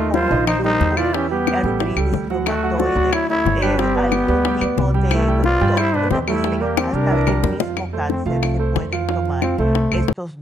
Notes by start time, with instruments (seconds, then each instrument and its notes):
Already playing: upright bass D#2, grand piano D#3 D#4 D#5, trombone A3, flute F4
0.14 grand piano G3 G4 A#4, trombone F4, flute C5, high bongo
0.31 upright bass A#1, grand piano D#3 D#4 D#5, high bongo
0.47 trombone D#4, flute C5, high bongo, claves
0.64 grand piano G3 G4 A#4, trombone D#4, flute C5, high bongo
0.80 upright bass E2, high bongo, low bongo
0.97 grand piano E3 E4 E5, trombone F4, flute D5, high bongo, claves
1.14 grand piano E3 E4 E5, trombone C#4, flute G4, high bongo
1.30 grand piano G3 G4 B4, trombone B3, flute G4
1.47 high bongo, claves
1.63 upright bass A1, grand piano G3 G4 A4, high bongo
1.80 grand piano E3 E4 E5, high bongo
1.96 upright bass C#2, grand piano G3 G4 A4, high bongo, claves
2.13 upright bass D2, high bongo, low bongo
2.30 grand piano F#3 F#4 F#5, high bongo
2.46 trombone A3, flute F#4, high bongo, claves
2.63 grand piano F#3 F#4 F#5
2.79 grand piano A3 A4 C#5, trombone F#4, flute D5, high bongo
2.96 upright bass D2, grand piano F#3 F#4 F#5, high bongo
3.12 trombone E4, flute C#5, high bongo, claves
3.29 grand piano A3 A4 C#5, trombone E4, flute C#5, high bongo
3.45 upright bass G1, high bongo, low bongo
3.62 grand piano G3 G4 G5, trombone D4, flute B4, high bongo, claves
3.79 grand piano G3 G4 G5, trombone C4, flute G4, high bongo
3.95 grand piano B3 B4 D5, trombone B3, flute G4
4.12 high bongo, claves
4.28 upright bass D2, grand piano B3 B4 D5, high bongo
4.45 grand piano G3 G4 G5, high bongo
4.61 upright bass D2, grand piano B3 B4 D5, high bongo, claves
4.77 upright bass C2, high bongo, low bongo
4.94 grand piano G3 G4 G5, high bongo
5.11 trombone A3, flute E4, high bongo, claves
5.28 grand piano G3 G4 G5
5.44 grand piano B3 B4 C5, trombone F4, flute D5, high bongo
5.61 upright bass G2, grand piano G3 G4 G5, high bongo
5.77 trombone E4, flute C5, high bongo, claves
5.94 grand piano B2 B4 C5, trombone D4, flute B4, high bongo
6.11 upright bass E2, trombone C4, flute G4, high bongo, low bongo
6.27 grand piano G3 G4 G5, trombone A3, flute E4, high bongo, claves
6.44 grand piano G3 G4 G5, high bongo
6.61 grand piano A#3 A#4 D5, trombone A#3, flute G4
6.77 trombone C4, flute G4, high bongo, claves
6.93 upright bass C2, grand piano G3 G4 A#4, trombone D4, flute A#4
7.11 grand piano E3 E4 E5
7.27 grand piano G3 G4 A#4, low bongo, claves
7.43 upright bass F2, low bongo
7.60 grand piano F3 F4 F5, low bongo
7.77 high bongo, claves
7.93 grand piano A3 A4 C5
8.10 trombone C4, high bongo
8.26 upright bass C2, grand piano F3 F4 F5, trombone A3
8.43 high bongo, claves
8.59 grand piano A3 A4 C5
8.76 upright bass F2, high bongo, low bongo
8.92 grand piano F3 F4 F5, claves
9.09 grand piano F3 F4 F5, high bongo
9.25 high bongo
9.42 grand piano F3 F4 F5, trombone C4, high bongo, claves
9.58 upright bass C2, grand piano A3 A4 C5, trombone A3, high bongo
9.75 high bongo
9.92 upright bass C2, grand piano A3 A4 C5, claves
10.08 upright bass A#1, high bongo, low bongo